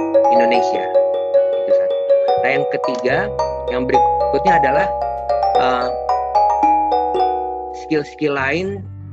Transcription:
0.00 0.52 E4 medium
0.00 0.23 A#5 medium
0.14 0.34 C#5 soft
0.24 0.53 G#5 medium
0.35 0.52 C#5 soft
0.35 0.53 E5 soft
0.54 2.25 F#4 medium
0.54 1.97 F#5 medium
0.75 1.06 A#4 soft
0.95 1.25 C#5 soft
1.14 1.45 A#4 soft
1.34 1.65 C#5 soft
1.53 1.84 A#4 soft
1.70 2.02 C#5 soft
1.90 2.21 A#4 soft
2.10 2.29 C#5 soft
2.28 2.54 B4 medium
2.28 2.82 F#5 medium
2.55 3.01 B4 medium
2.84 3.29 D#5 soft
2.84 3.37 B5 medium
3.13 3.56 B4 soft
3.39 3.83 D#5 soft
3.39 3.92 A#5 medium
3.68 3.93 B4 soft
3.94 5.51 B4 medium
3.94 4.46 G#5 loud
4.20 4.64 D5 medium
4.47 4.91 F5 medium
4.47 5.25 G#5 medium
4.75 5.18 D5 medium
5.02 5.28 F5 medium
5.29 5.56 D5 soft
5.29 5.42 F5 medium
5.43 5.56 G5 loud
5.55 6.61 B4 medium
5.55 6.07 F#5 loud
5.81 6.25 D#5 medium
6.09 6.53 F#5 medium
6.09 6.36 B5 loud
6.35 6.63 D#5 medium
6.35 6.50 G#5 medium
6.50 6.64 A#5 medium
6.63 7.18 D#4 medium
6.63 7.17 G#5 loud
6.92 7.17 B4 soft
6.92 7.17 F#5 soft
7.14 8.60 F#4 medium
7.14 8.60 A#4 medium
7.20 8.58 F#5 medium

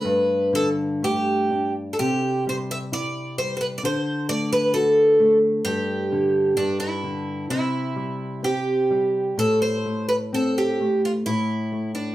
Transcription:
0.00 0.50 B4 medium
0.05 1.95 G2 medium
0.53 1.01 D3 soft
0.53 0.68 A4 medium
1.02 1.50 A3 soft
1.02 1.72 G4 medium
1.51 1.98 D4 soft
1.93 1.99 A4 medium
1.99 3.79 C3 medium
1.99 2.43 G4 medium
2.47 2.91 G3 soft
2.47 2.55 C5 medium
2.71 2.77 E5 medium
2.92 3.36 E4 soft
2.92 3.38 D5 medium
3.38 3.82 G3 soft
3.38 3.55 C5 medium
3.57 3.60 C5 medium
3.61 3.66 B4 medium
3.78 3.84 D5 medium
3.83 5.60 D3 medium
3.83 4.29 C5 medium
4.29 4.72 A3 soft
4.29 4.52 D5 medium
4.53 4.75 B4 medium
4.74 5.18 F#4 soft
4.74 5.37 A4 medium
5.20 5.63 A3 soft
5.65 6.54 G2 medium
5.65 6.52 G4 loud
6.12 6.56 D3 soft
6.57 7.46 G2 medium
6.57 6.78 D4 medium
6.80 7.45 E4 medium
7.03 7.48 D3 soft
7.50 9.36 C3 medium
7.50 8.40 E4 medium
7.96 8.42 G3 soft
8.43 8.90 C4 soft
8.43 9.36 G4 medium
8.91 9.37 G3 soft
9.38 11.22 A2 medium
9.38 9.61 A4 medium
9.62 10.06 C5 medium
9.86 10.32 A3 soft
10.09 10.15 B4 medium
10.33 10.79 C4 soft
10.33 10.58 A4 medium
10.58 11.01 G4 medium
10.80 11.25 A3 soft
11.05 11.11 F4 medium
11.26 12.14 A2 medium
11.26 11.91 E4 medium
11.72 12.14 A3 soft
11.95 12.14 D4 medium

